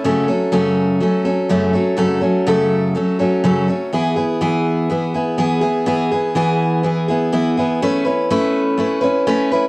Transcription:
\new Staff \with { instrumentName = "Steel-string acoustic guitar" } { \time 4/4 \key a \major \tempo 4 = 124 <fis, cis fis a cis' a'>8 <fis a cis' a'>8 <fis, cis fis a cis' a'>4 <fis a cis' a'>8 <fis a cis' a'>8 <fis, cis fis a cis' a'>8 <fis a cis' a'>8 | <fis, cis fis a cis' a'>8 <fis a cis' a'>8 <fis, cis fis a cis' a'>4 <fis a cis' a'>8 <fis a cis' a'>8 <fis, cis fis a cis' a'>8 <fis a cis' a'>8 | <e b e' gis'>8 <b e' gis'>8 <e b e' gis'>4 <e b e' gis'>8 <b e' gis'>8 <e b e' gis'>8 <b e' gis'>8 | <e b e' gis'>8 <b e' gis'>8 <e b e' gis'>4 <e b e' gis'>8 <b e' gis'>8 <e b e' gis'>8 <b e' gis'>8 |
<a cis' e' b'>8 <cis' e' b'>8 <a cis' e' b'>4 <a cis' e' b'>8 <cis' e' b'>8 <a cis' e' b'>8 <cis' e' b'>8 | }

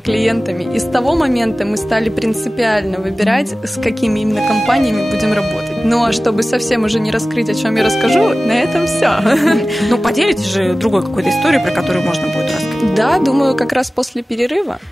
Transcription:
<<
  \new Staff \with { instrumentName = "Violin" } { \time 3/4 \key aes \major \tempo 4 = 105 r2. | r2. | r4. aes''8 f''16 ees''16 ees''8~ | ees''4. r4. |
r4. g''8 f''16 ees''16 ees''8~ | ees''4. r4. | r4. aes''8 f''16 ees''16 ees''8~ | ees''4. r4. | }
  \new Staff \with { instrumentName = "Steel-string acoustic guitar" } { \time 3/4 \key aes \major << { <ees c' ees' f'>4 <c' ees' f'>8 f'4 ees'8 | g'4 <ees' g'>8 g'4. | r8 c'4 ees'4 c'8 | r8 ees'4 g'4 ees'8 |
r8 ees'4 g'4 ees'8 | r8 e'4 gis'4 e'8 | r8 c'4 ees'4. | r8 c'16 ees'8. g'4 ees'8 | } \\ { aes,2. | ees2 f8 g8 | aes,4 ees4 ees4 | ees4 bes4 bes4 |
ees4 c'4 c'4 | e4 gis4 gis4 | aes,4 ees4 c8 des8 | ees4 bes4 bes4 | } >> }
>>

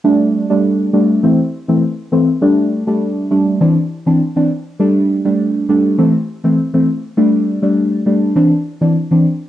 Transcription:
\new Staff \with { instrumentName = "Synth stab" } { \time 4/4 \key a \dorian \tempo 4 = 101 <g a d'>8. <g a d'>8. <g a d'>8 <e a c'>16 r8 <e a c'>16 r8 <e a c'>16 r16 | <g a d'>8. <g a d'>8. <g a d'>8 <e c' d'>16 r8 <e c' d'>16 r16 <e c' d'>16 r8 | <g a d'>8. <g a d'>8. <g a d'>8 <e a c'>16 r8 <e a c'>16 r16 <e a c'>16 r8 | <g a d'>8. <g a d'>8. <g a d'>8 <e c' d'>16 r8 <e c' d'>16 r16 <e c' d'>16 r8 | }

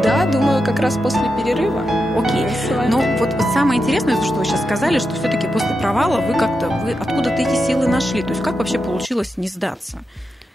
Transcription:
<<
  \new Staff \with { instrumentName = "Grand piano" } { \time 3/4 \key cis \minor \tempo 4 = 162 e''4 gis''4 r4 | \key a \lydian a''2 gis''4 | fis''2 e''4 | b''2 a''4 |
gis''2 e''4 | fis''4. e''8 a''4 | g''4 fis''8 e''8 cis''4 | b'2. | }
  \new Staff \with { instrumentName = "Grand piano" } { \clef bass \time 3/4 \key cis \minor <gis,, gis,>4 <e gis e'>4 <e gis e'>4 | \key a \lydian <cis,, cis,>4 <e a e'>4 <e a e'>4 | <cis,, cis,>4 <e a fis'>4 <e a fis'>4 | <b,,, b,,>4 <dis a fis'>4 <dis a fis'>4 |
<cis,, cis,>4 <e gis e'>4 <e gis e'>4 | <a,,, a,,>4 <e cis' e'>4 <e cis' e'>4 | <ais,,, ais,,>4 <e cis' e'>4 <e cis' e'>4 | <b,,, b,,>4 <gis b e'>4 <gis b e'>4 | }
>>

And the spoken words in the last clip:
Да, думаю, как раз после перерыва. Окей. Но вот самое интересное, то, что вы сейчас сказали, что все-таки после провала вы как-то, вы откуда-то эти силы нашли? То есть как вообще получилось не сдаться?